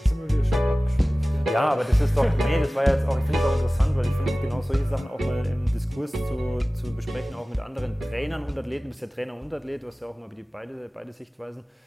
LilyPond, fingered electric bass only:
\new Staff \with { instrumentName = "Fingered electric bass" } { \clef bass \time 4/4 \key fis \minor \tempo 4 = 64 r16 gis,,16 b,,8 d,8 r8 gis,,8 b,,16 r16 d,8 e,,8 | fis,,4 gis,,16 r16 fis,,8 a,,16 r16 gis,,16 fis,,16 a,,8. r16 | r16 gis,,16 b,,8 d,8 r8 gis,,8 b,,16 r16 d,8 fis,,8 | }